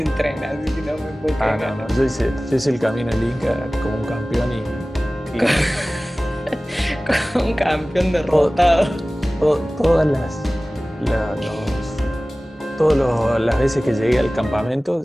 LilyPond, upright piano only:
<<
  \new Staff \with { instrumentName = "Upright piano" } { \time 4/4 \key des \lydian \tempo 4 = 98 << { r1 | r1 | r2 r8 <ees' aes' ees''>16 <f' bes'>16 <g' c'' f''>16 <bes' ees'' aes''>16 c'''16 <c'' f''>16~ | <c'' f''>16 r2. r8. |
r1 | r1 | } \\ { <aes c' ees' c''>8 <aes c' ees' c''>8 <aes c' ees' c''>8 <aes c' ees' g'>8 <aes c' ees' bes'>8 <aes c' ees' c''>8 <aes c' ees' c''>8 <aes des' f' c''>8~ | <aes des' f' c''>8 <aes des' f' c''>8 <aes des' f' c''>8 <aes des' f' c''>8 <aes des' f' c''>8 <aes des' f' c''>8 <aes des' f' c''>8 <aes des' f' c''>8 | <aes ees' f' c''>8 <aes ees' f' g'>8 <aes ees' f' c''>8 <aes ees' f' c''>8 <aes ees' f' c''>8 r4. | <aes des' f' bes'>8 <aes des' f' bes'>8 <aes des' f' bes'>8 <aes des' f' bes'>8 <aes des' f' bes'>8 <aes des' f' bes'>8 <aes des' f' bes'>8 <aes des' f' des''>8 |
<aes c' ees' c''>8 <aes c' ees' c''>8 <aes c' ees' c''>8 <aes c' ees' f'>8 <aes c' ees' c''>8 <aes c' ees' c''>8 <aes c' ees' c''>8 <aes des' f' c''>8~ | <aes des' f' c''>8 <aes des' f' c''>8 <aes des' f' c''>8 <aes des' f' c''>8 <aes des' f' c''>8 <aes des' f' des''>8 <aes des' f' c''>8 <aes des' f' ees''>8 | } >> }
  \new Staff \with { instrumentName = "Upright piano" } { \clef bass \time 4/4 \key des \lydian aes,4. r2 des8~ | des4 r2. | r1 | bes,4. r2 r8 |
aes,4. r2 des8~ | des4 r2. | }
>>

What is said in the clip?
en tren, así que no me puedo quejar. Ah, no, no. Yo hice, yo hice el camino del Inca como un campeón y. como un campeón derrotado todas las, los, todas las veces que llegué al campamento